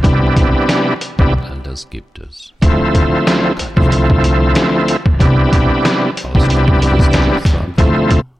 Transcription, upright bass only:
0.04 0.31 C2 loud
0.37 0.51 B1 medium
1.19 1.32 C2 medium
2.62 3.15 D2 loud
3.77 4.52 C2 medium
5.20 5.47 C2 loud
5.53 5.68 B1 medium
6.35 7.28 C2 medium
7.78 8.23 D2 loud

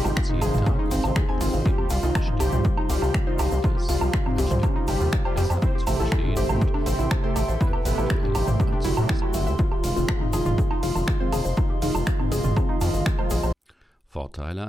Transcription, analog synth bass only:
0.05 0.12 G#1 medium
0.42 0.50 G#1 loud
0.54 0.62 G#1 medium
0.91 0.99 G#1 loud
1.04 1.12 G#1 medium
1.41 1.49 G#1 loud
1.53 1.61 G#1 medium
1.90 1.98 C2 loud
2.03 2.11 C2 medium
2.40 2.48 C2 loud
2.53 2.60 C2 medium
2.89 2.97 C2 medium
3.02 3.10 C2 medium
3.39 3.47 C2 medium
3.52 3.59 C2 medium
3.89 3.97 C2 medium
4.01 4.09 C2 medium
4.38 4.46 C2 loud
4.51 4.59 C2 medium
4.88 4.96 G1 medium
5.00 5.08 D#2 medium
5.37 5.45 F2 medium
5.50 5.58 F2 medium
5.87 5.95 A1 loud
6.00 6.07 A1 medium
6.37 6.45 A1 loud
6.49 6.57 A1 medium
6.86 6.94 A1 medium
6.99 7.07 A1 medium
7.36 7.44 A1 loud
7.48 7.56 A1 medium
7.86 7.93 A1 loud
7.98 8.06 A1 medium
8.35 8.43 A1 loud
8.48 8.55 A1 medium
8.85 8.93 G1 loud
8.97 9.05 A2 medium
9.34 9.48 G1 medium
9.47 9.54 D2 medium
9.84 9.92 F1 loud
9.96 10.04 F1 medium
10.33 10.41 F1 loud
10.46 10.54 F1 medium
10.83 10.91 F1 medium
10.95 11.03 F1 medium
11.33 11.40 F1 loud
11.45 11.53 F1 medium
11.82 11.90 F1 loud
11.94 12.02 F1 medium
12.31 12.40 F1 loud
12.44 12.52 F1 medium
12.81 12.89 F2 medium
12.94 13.01 G1 medium
13.31 13.39 A#1 medium
13.43 13.51 A#1 medium

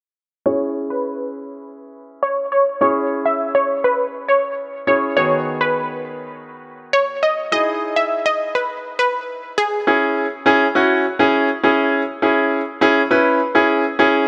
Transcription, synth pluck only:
0.46 0.58 C#5 medium
0.90 1.32 B4 medium
2.23 2.34 C#5 medium
2.52 2.63 C#5 medium
2.81 2.93 C#5 medium
3.26 3.37 E5 medium
3.55 3.66 C#5 medium
3.84 3.96 B4 medium
4.29 4.51 C#5 medium
4.87 4.99 C#5 medium
5.17 5.28 C#5 medium
5.61 6.02 B4 medium
6.93 7.05 C#5 medium
7.23 7.34 D#5 medium
7.52 7.64 D#5 medium
7.96 8.08 E5 medium
8.26 8.37 D#5 medium
8.55 8.66 B4 medium
8.99 9.22 B4 medium
9.58 9.69 G#4 medium

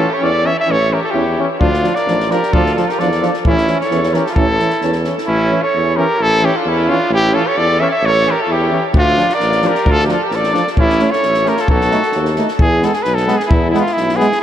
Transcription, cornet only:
0.00 0.15 A4 medium
0.13 0.25 C#5 medium
0.23 0.48 D5 loud
0.46 0.58 E5 loud
0.60 0.73 E5 loud
0.72 0.95 C#5 loud
0.93 1.03 A#4 medium
1.03 1.12 A4 medium
1.11 1.48 G4 medium
1.60 1.97 F4 loud
1.95 2.33 D5 loud
2.31 2.55 A#4 medium
2.53 2.75 A4 loud
2.75 2.89 A4 medium
2.88 3.01 A#4 medium
2.99 3.34 D5 medium
3.46 3.78 E4 loud
3.81 4.15 C#5 medium
4.14 4.27 A#4 medium
4.25 4.34 A4 medium
4.34 5.00 A4 loud
5.26 5.64 E4 loud
5.62 5.98 C#5 medium
5.97 6.24 A#4 loud
6.22 6.46 A4 loud
6.45 6.58 G4 medium
6.56 6.70 F4 medium
6.69 6.91 E4 loud
6.90 7.12 F4 medium
7.14 7.36 G4 loud
7.34 7.49 A4 loud
7.48 7.59 C#5 medium
7.57 7.82 D5 loud
7.80 7.90 E5 medium
7.91 8.07 E5 loud
8.06 8.32 C#5 loud
8.31 8.42 A#4 medium
8.41 8.54 A4 medium
8.53 8.85 G4 medium
8.98 9.36 F4 loud
9.34 9.69 D5 loud
9.67 9.93 A#4 medium
9.92 10.07 A4 loud
10.07 10.13 A#4 medium
10.12 10.29 A4 medium
10.27 10.37 A#4 medium
10.36 10.68 D5 medium
10.80 11.13 E4 loud
11.11 11.50 C#5 medium
11.49 11.62 A#4 medium
11.61 11.69 A4 medium
11.70 12.34 A4 loud
12.59 12.87 G#4 loud
12.85 12.96 A4 medium
12.94 13.04 G#4 medium
13.03 13.16 B4 medium
13.15 13.39 A4 medium
13.37 13.45 G#4 medium
13.45 13.69 E4 loud
13.45 13.49 G#4 medium
13.70 13.81 E4 medium
13.80 13.94 F4 medium
13.93 14.18 E4 medium
14.17 14.40 G#4 medium

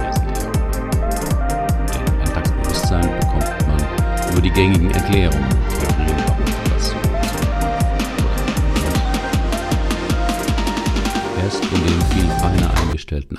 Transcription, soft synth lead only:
0.07 0.23 G5 medium
1.02 1.19 F5 medium
1.31 1.39 D5 medium
1.41 1.94 F5 medium
2.83 2.91 G5 medium
2.94 3.10 G5 medium
3.13 3.29 G5 medium
3.41 3.49 F5 medium
3.51 3.68 G5 medium
3.98 4.27 F5 loud
4.46 4.63 A#5 medium
4.93 5.02 G5 medium
5.04 5.10 G5 medium
5.13 5.19 G5 medium
5.89 5.97 G5 medium
5.99 6.16 G5 medium
6.18 6.35 G5 medium
7.14 7.31 F5 medium
7.42 7.50 D5 medium
7.52 8.06 F5 loud
8.95 9.03 G5 medium
9.05 9.22 G5 medium
9.24 9.41 G5 loud
9.52 9.60 F5 medium
9.62 9.79 G5 medium
10.10 10.39 F5 loud
10.58 10.74 A#5 medium
11.05 11.13 G5 loud
11.15 11.21 G5 medium
12.01 12.09 G5 medium
12.11 12.27 G5 medium
12.30 12.47 G5 loud

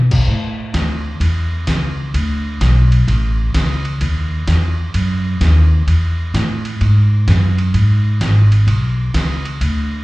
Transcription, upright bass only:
0.00 0.26 B2 medium
0.28 0.73 A2 medium
0.74 1.19 D2 medium
1.20 1.66 E2 medium
1.67 2.13 C#2 medium
2.14 2.59 D2 medium
2.61 3.06 B1 medium
3.08 3.53 A1 medium
3.55 4.00 C#2 medium
4.01 4.46 D#2 medium
4.48 4.93 E2 medium
4.94 5.39 F#2 medium
5.41 5.86 D#2 medium
5.87 6.33 E2 medium
6.34 6.79 A2 medium
6.81 7.26 G#2 medium
7.28 7.73 F#2 medium
7.74 8.20 G#2 medium
8.21 8.66 G#1 medium
8.67 9.13 B1 medium
9.14 9.60 C#2 medium
9.61 10.03 D2 medium

